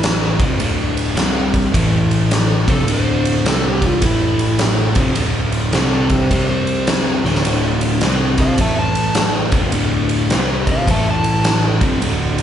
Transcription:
Already playing: picked electric bass A1, overdriven electric guitar A2 E3 A3
0.03 snare, ride
0.40 picked electric bass F1, overdriven electric guitar F2 C3 F3, kick, snare, ride
0.59 picked electric bass D1, overdriven electric guitar D2 A2 D3, ride
0.97 ride
1.15 picked electric bass C2, overdriven electric guitar C3 G3 C4, snare, ride
1.54 kick, ride
1.72 picked electric bass A1, overdriven electric guitar A2 E3 A3, kick, ride
2.11 ride
2.31 snare, ride
2.66 picked electric bass F1, overdriven electric guitar F2 C3 F3, kick, ride
2.71 electric slide guitar A4
2.87 picked electric bass D1, overdriven electric guitar D2 A2 D3, ride
2.92 electric slide guitar C5
3.25 ride
3.44 picked electric bass C2, overdriven electric guitar C3 G3 C4, snare, ride
3.49 electric slide guitar A4
3.68 electric slide guitar G4
3.82 kick, ride
3.86 electric slide guitar F4
4.02 picked electric bass A1, overdriven electric guitar A2 E3 A3, electric slide guitar E4, kick, ride
4.39 ride
4.59 snare, ride
4.95 picked electric bass F1, overdriven electric guitar F2 C3 F3, kick, ride
5.15 picked electric bass D1, overdriven electric guitar D2 A2 D3, ride
5.52 ride
5.72 picked electric bass C2, overdriven electric guitar C3 G3 C4, electric slide guitar A4 D5, snare, ride
5.94 electric slide guitar A4 D5
6.10 electric slide guitar G4 C5, kick, ride
6.31 picked electric bass C2, overdriven electric guitar C3 G3 C4, electric slide guitar G4 C5, kick, ride
6.49 electric slide guitar C5
6.67 ride
6.87 snare, ride
7.23 picked electric bass D1, overdriven electric guitar D2 A2 D3, snare
7.35 snare
7.45 picked electric bass D1, overdriven electric guitar D2 A2 D3, ride
7.81 ride
8.01 picked electric bass C2, overdriven electric guitar C3 G3 C4, snare, ride
8.38 electric slide guitar C5 F5, kick, ride
8.58 picked electric bass A1, overdriven electric guitar A2 E3 A3, electric slide guitar E5 A5, kick, ride
8.79 electric slide guitar A5
8.95 ride
9.15 snare, ride
9.52 picked electric bass F1, overdriven electric guitar F2 C3 F3, kick, ride
9.72 picked electric bass D1, overdriven electric guitar D2 A2 D3, ride
10.09 ride
10.30 picked electric bass C2, overdriven electric guitar C3 G3 C4, snare, ride
10.67 electric slide guitar C5, kick, ride
10.71 electric slide guitar F5
10.87 picked electric bass A1, overdriven electric guitar A2 E3 A3, electric slide guitar E5 A5, kick, ride
11.10 electric slide guitar A5
11.24 ride
11.44 snare, ride
11.81 picked electric bass F1, overdriven electric guitar F2 C3 F3, kick, ride
12.02 picked electric bass D1, overdriven electric guitar D2 A2 D3, ride
12.38 ride

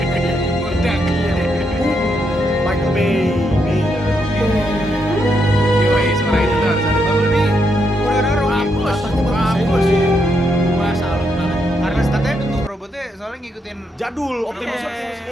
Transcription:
Already playing: double bass section F1, synth drone G#1, cello section F2, french horn section G#3 C4, glass harmonica F4 C5 F5, viola section F4, violin section F5 G#5 F6 B6, celesta A#6 C7
0.16 cello section F2
0.45 cello section F2
0.73 double bass section F1, synth drone G#1, cello section F2, french horn section G#3 C4, viola section D4, glass harmonica G#4 C5 F5, violin section D5 G#5, taiko
1.00 cello section F2, celesta A#6
1.29 cello section F3, viola section C4, violin section C5, taiko
1.57 cello section F3
1.71 taiko
1.83 cello section F2, celesta C6 C7
2.13 cello section F2
2.40 cello section F2, celesta A#4 A#6
2.67 cello section F2, taiko
2.82 taiko mid
2.95 cello section F2, taiko low-mid
3.10 taiko high
3.23 cello section F2, taiko low-mid
3.37 taiko low
3.50 double bass section G#1, synth drone G#1, cello section G#2, timpani G#2, french horn section G#3 B3, glass harmonica B3 G#4 D#5, viola section D#4, violin section D#5 G#5, taiko
3.78 cello section G#2
4.06 cello section G#3, taiko
4.34 cello section G#3
4.48 taiko
4.62 cello section G#2
4.91 cello section G#2
5.19 cello section G#2, french horn section G#3 B3, viola section B4, violin section B5
5.48 cello section G#2, taiko
5.76 cello section G#2
5.91 taiko
6.04 cello section G#2
6.32 synth drone G#1, double bass section G#1, cello section G#2, french horn section G#3 B3, glass harmonica B3 D#4 D#5, viola section A#4, violin section G#5 A#5, taiko
6.60 cello section G#2
6.88 cello section G#3, taiko
7.17 cello section G#3
7.31 taiko
7.44 cello section G#2, viola section G#4, violin section G#5
7.72 cello section G#2
8.00 cello section G#2, french horn section G#3 B3
8.28 cello section G#2, taiko
8.57 cello section G#2
8.71 taiko
8.84 cello section G#2
9.12 double bass section F1, cello section F2, french horn section G#3 C4, glass harmonica C5 F5, taiko
9.40 cello section F2
9.68 cello section F3, viola section G4, violin section G5, taiko
9.97 cello section F3
10.12 taiko
10.25 cello section F2, viola section F4, violin section F5
10.53 cello section F2
10.81 cello section F2, french horn section G#3 C4, viola section D#4, violin section D#5
11.10 cello section F2, taiko
11.39 cello section F2
11.54 taiko
11.67 cello section F2
11.96 synth drone G#1, cello section C#2 C#3, double bass section C#2, french horn section F3 B3, viola section C#4, glass harmonica G#4 B4, violin section C#5 F5, taiko
12.26 cello section C#3
12.55 cello section C#4, taiko

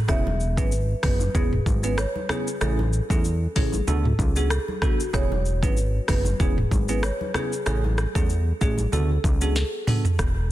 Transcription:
0.08 analog synth bass E1, tine electric piano B3 C#4 E4 G#4, marimba E5, kick, cross-stick, low conga, shaker
0.27 high conga
0.40 shaker
0.57 analog synth bass G#1, tine electric piano B3 C#4 E4 G#4, marimba B4, kick, high conga, shaker
0.72 shaker
1.03 analog synth bass F#1, tine electric piano B3 C#4 E4 G#4, marimba B4, kick, cross-stick, open hi-hat, low conga, shaker
1.20 high conga, shaker
1.35 analog synth bass E1, tine electric piano B3 C#4 E4 G#4, marimba G#4, kick, low conga, shaker
1.53 mid tom
1.66 analog synth bass G#1, kick, high conga, shaker
1.83 tine electric piano B3 C#4 E4 G#4, marimba B4, shaker
1.98 marimba C#5, cross-stick, shaker
2.16 high conga
2.29 tine electric piano B3 C#4 E4 G#4, marimba G#4, cross-stick, high conga, low conga, shaker
2.47 shaker
2.61 analog synth bass A1, tine electric piano A3 C#4 E4 G#4, marimba A4, cross-stick, low conga, shaker
2.79 high conga
2.93 shaker
3.10 analog synth bass E2, tine electric piano A3 C#4 E4 G#4, marimba A4, kick, high conga, shaker
3.24 shaker
3.56 analog synth bass A1, tine electric piano A3 C#4 E4 G#4, marimba G#4, kick, open hi-hat, low conga, shaker
3.72 high conga, shaker
3.87 analog synth bass D2, tine electric piano B3 D4 F#4 A4, marimba A4, low conga, shaker
4.05 mid tom
4.19 analog synth bass C#2, kick, high conga, shaker
4.36 tine electric piano B3 D4 F#4 A4, marimba G#4, shaker
4.50 marimba A4, cross-stick, shaker
4.68 high conga
4.82 tine electric piano B3 D4 F#4 A4, marimba F#4, kick, cross-stick, high conga, low conga, shaker
5.00 shaker
5.13 analog synth bass E1, tine electric piano B3 C#4 E4 G#4, marimba C#5, kick, cross-stick, low conga, shaker
5.32 high conga
5.45 shaker
5.63 analog synth bass G#1, tine electric piano B3 C#4 E4 G#4, marimba B4, kick, high conga, shaker
5.77 shaker
6.08 analog synth bass F#1, tine electric piano B3 C#4 E4 G#4, marimba B4, kick, cross-stick, open hi-hat, low conga, shaker
6.25 high conga, shaker
6.40 analog synth bass E1, tine electric piano B3 C#4 E4 G#4, marimba G#4, kick, low conga, shaker
6.58 mid tom
6.71 analog synth bass G#1, kick, high conga, shaker
6.89 tine electric piano B3 C#4 E4 G#4, marimba B4, shaker
7.03 marimba C#5, cross-stick, shaker
7.21 high conga
7.34 tine electric piano B3 C#4 E4 G#4, marimba G#4, cross-stick, high conga, low conga, shaker
7.53 shaker
7.66 analog synth bass A1, tine electric piano A3 C#4 E4 G#4, marimba A4, cross-stick, low conga, shaker
7.84 high conga
7.98 cross-stick, shaker
8.15 analog synth bass E2, tine electric piano A3 C#4 E4 G#4, marimba A4, kick, high conga, shaker
8.30 shaker
8.61 analog synth bass A1, tine electric piano A3 C#4 E4 G#4, marimba G#4, kick, shaker
8.78 high conga, shaker
8.92 analog synth bass D2, tine electric piano B3 D4 F#4 A4, marimba A4, low conga, shaker
9.24 analog synth bass C#2, kick, high conga, shaker
9.41 tine electric piano B3 D4 F#4 A4, marimba G#4, shaker
9.56 marimba A4, snare, shaker
9.87 tine electric piano B3 D4 F#4 A4, mid tom, open hi-hat, high conga, low conga, shaker
10.05 floor tom, shaker
10.19 analog synth bass E1, kick, cross-stick, shaker

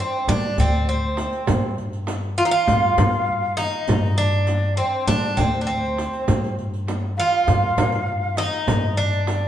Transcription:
0.00 bouzouki C4, ney C5
0.28 upright bass G3, bouzouki D4, ney D5, riq, darbuka dum, frame drum
0.57 upright bass D2, bouzouki C4, riq, darbuka dum
0.73 riq, darbuka ka
0.88 bouzouki C4, ney C5
1.04 darbuka ka
1.17 riq, frame drum
1.33 riq
1.47 upright bass G2, riq, frame drum, darbuka dum
1.63 darbuka ka
1.78 riq, darbuka ka
1.93 riq, darbuka ka
2.07 riq, darbuka tek, frame drum
2.38 bouzouki F4, ney F5, riq
2.45 bouzouki D#4
2.51 bouzouki F4, ney F5
2.68 upright bass G2, riq, frame drum, darbuka dum
2.97 upright bass G2, riq, darbuka dum, frame drum
3.13 riq, darbuka ka
3.43 darbuka ka
3.57 bouzouki D#4, ney D#5, riq, darbuka tek, frame drum
3.72 riq
3.88 upright bass G2, riq, darbuka dum, frame drum
4.03 ney D#5, darbuka ka
4.17 bouzouki D4, ney D5, riq
4.33 riq, darbuka ka
4.47 riq, darbuka tek, frame drum
4.77 bouzouki C4, ney C5, riq
5.07 upright bass G3, bouzouki D4, ney D5, riq, darbuka dum, frame drum
5.37 upright bass D2, bouzouki C4, ney C5, riq, darbuka dum, frame drum
5.53 riq, darbuka ka
5.61 bouzouki D4
5.67 bouzouki C4, ney C5
5.84 riq
5.97 riq, darbuka tek, frame drum
6.13 riq
6.28 upright bass G2, riq, darbuka dum, frame drum
6.43 riq, darbuka ka
6.58 riq, darbuka ka
6.73 riq, darbuka ka
6.87 riq, darbuka tek, frame drum
7.02 darbuka ka
7.17 bouzouki F4, ney F5, riq, darbuka tek
7.32 darbuka ka
7.47 upright bass G2, riq, frame drum, darbuka dum
7.77 upright bass G2, riq, darbuka dum, frame drum
7.92 riq, darbuka ka
8.23 darbuka ka
8.37 bouzouki D#4, ney D#5, riq, darbuka tek, frame drum
8.52 riq
8.67 upright bass G2, riq, frame drum, darbuka dum
8.83 darbuka ka
8.97 bouzouki D4, ney D5, riq, darbuka ka
9.03 ney D#5
9.10 ney D5, riq
9.27 riq, darbuka tek, frame drum

